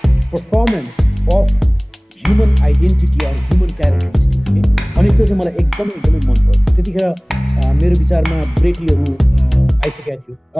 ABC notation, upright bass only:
X:1
M:4/4
L:1/16
Q:"Swing 16ths" 1/4=95
K:Gm
V:1 name="Upright bass" clef=bass
C,, z4 z G,,,3 z F,, z3 C,,2- | C,,6 G,,, z F,, z C,, z G,,,2 E,, C,, | C,, z4 z G,,,3 z F,, z3 C,,2- | C,,6 G,,, z F,, z C,, z C,, z3 |]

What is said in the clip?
performance of human identity or human characteristics के अनि त्यो चाहिँ मलाई एकदमै एकदमै मन पर्थ्यो। त्यतिखेर मेरो विचारमा ब्रेटलीहरू आइसकेका थियो।